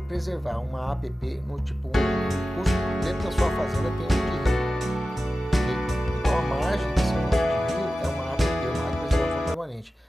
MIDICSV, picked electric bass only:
0, 0, Header, 1, 2, 480
1, 0, Start_track
1, 0, Key_signature, 3, "minor"
1, 0, Tempo, 715990
1, 1305, Time_signature, 4, 2, 24, 8
1, 6398, End_track
2, 0, Start_track
2, 0, Title_t, "Picked electric bass"
2, 0, Program_c, 0, 34
2, 98, Note_on_c, 0, 37, 80
2, 298, Note_off_c, 0, 37, 0
2, 343, Note_on_c, 0, 37, 81
2, 540, Note_off_c, 0, 37, 0
2, 580, Note_on_c, 0, 35, 75
2, 779, Note_off_c, 0, 35, 0
2, 820, Note_on_c, 0, 37, 79
2, 1019, Note_off_c, 0, 37, 0
2, 1062, Note_on_c, 0, 37, 76
2, 1260, Note_off_c, 0, 37, 0
2, 1303, Note_on_c, 0, 30, 89
2, 1501, Note_off_c, 0, 30, 0
2, 1538, Note_on_c, 0, 30, 86
2, 1738, Note_off_c, 0, 30, 0
2, 1783, Note_on_c, 0, 30, 84
2, 1981, Note_off_c, 0, 30, 0
2, 2022, Note_on_c, 0, 30, 92
2, 2220, Note_off_c, 0, 30, 0
2, 2268, Note_on_c, 0, 30, 88
2, 2464, Note_off_c, 0, 30, 0
2, 2504, Note_on_c, 0, 32, 77
2, 2701, Note_off_c, 0, 32, 0
2, 2748, Note_on_c, 0, 30, 92
2, 2944, Note_off_c, 0, 30, 0
2, 2989, Note_on_c, 0, 35, 83
2, 3381, Note_off_c, 0, 35, 0
2, 3467, Note_on_c, 0, 35, 81
2, 3664, Note_off_c, 0, 35, 0
2, 3706, Note_on_c, 0, 35, 84
2, 3903, Note_off_c, 0, 35, 0
2, 3945, Note_on_c, 0, 35, 98
2, 4142, Note_off_c, 0, 35, 0
2, 4190, Note_on_c, 0, 35, 90
2, 4385, Note_off_c, 0, 35, 0
2, 4430, Note_on_c, 0, 35, 83
2, 4625, Note_off_c, 0, 35, 0
2, 4670, Note_on_c, 0, 35, 98
2, 4865, Note_off_c, 0, 35, 0
2, 4908, Note_on_c, 0, 40, 82
2, 5301, Note_off_c, 0, 40, 0
2, 5389, Note_on_c, 0, 40, 93
2, 5584, Note_off_c, 0, 40, 0
2, 5625, Note_on_c, 0, 40, 93
2, 5822, Note_off_c, 0, 40, 0
2, 5863, Note_on_c, 0, 40, 94
2, 6061, Note_off_c, 0, 40, 0
2, 6109, Note_on_c, 0, 40, 98
2, 6304, Note_off_c, 0, 40, 0
2, 6346, Note_on_c, 0, 40, 88
2, 6398, Note_off_c, 0, 40, 0
2, 6398, End_track
0, 0, End_of_file